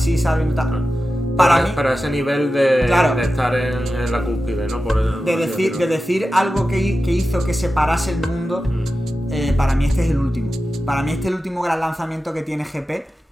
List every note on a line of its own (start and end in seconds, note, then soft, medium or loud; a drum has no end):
0.00 1.98 A#1 medium
0.00 11.28 A#3 medium
0.00 11.28 C#4 medium
0.00 11.28 F4 medium
0.00 11.28 G#4 medium
0.00 11.28 C5 medium
1.56 kick loud
1.56 cross-stick medium
1.98 2.17 F1 loud
2.82 3.18 A#1 medium
3.23 4.86 A#1 medium
3.23 cabasa soft
3.86 cabasa soft
4.07 cabasa soft
4.69 cabasa soft
4.90 5.08 A#1 loud
4.90 kick medium
4.90 cross-stick medium
4.90 cabasa soft
5.52 cabasa soft
5.73 cabasa soft
6.36 cabasa soft
6.56 8.19 A#1 medium
6.56 cabasa soft
7.19 cabasa soft
7.40 cabasa soft
8.03 cabasa soft
8.23 kick medium
8.23 cross-stick medium
8.23 cabasa soft
8.65 9.44 A#1 medium
8.86 cabasa soft
9.07 cabasa soft
9.48 9.85 F1 medium
9.69 cabasa soft
9.90 11.28 A#1 loud
9.90 cabasa soft
10.53 cabasa soft
10.74 cabasa soft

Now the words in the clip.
Caesar, vino tal. Para, mí, para ese nivel de, de estar en, la cúspide, ¿no? Por, de, decir, de decir algo que, hizo que separase el mundo, mm. eh, para mí este es el último. Para mí este es el último gran lanzamiento que tiene GP,